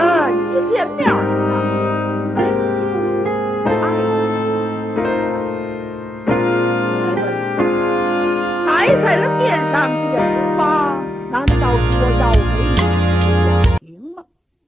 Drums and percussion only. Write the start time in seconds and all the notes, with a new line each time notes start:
11.48 kick, closed hi-hat
11.92 closed hi-hat
12.34 kick, closed hi-hat
12.77 cross-stick, closed hi-hat
13.21 closed hi-hat
13.64 kick, closed hi-hat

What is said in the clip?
啊，一见面，杨广从内心里就爱上李世民了。我来问你，来在了殿上见孤王，难道说要给你父讲情吗？